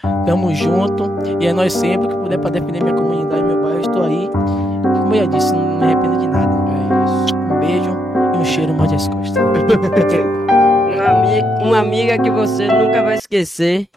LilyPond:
\new Staff \with { instrumentName = "Grand piano" } { \time 4/4 \key g \minor \tempo 4 = 54 << { r1 | r1 | r8 c''8 d''8 g''8 fis''4. e''8 | } \\ { g,8 <bes g'>8 <d' g'>8 <bes g'>8 d8 <bes g'>8 <d' g'>8 <bes g'>8 | g,8 <c' fis'>8 <d' fis'>8 <c' fis'>8 g,8 <c' fis'>8 <d' fis'>8 <c' fis'>8 | g,8 <bes g'>8 <d' g'>8 <bes g'>8 a,8 <a fis'>8 <c' fis'>8 <a fis'>8 | } >> }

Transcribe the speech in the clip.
Tamo junto. E é nós sempre que puder pra defender minha comunidade, meu bairro, estou aí. Como eu já disse, não me arrependo de nada. É isso. Um beijo e um cheiro morde as costas. Uma, ami uma amiga que você nunca vai esquecer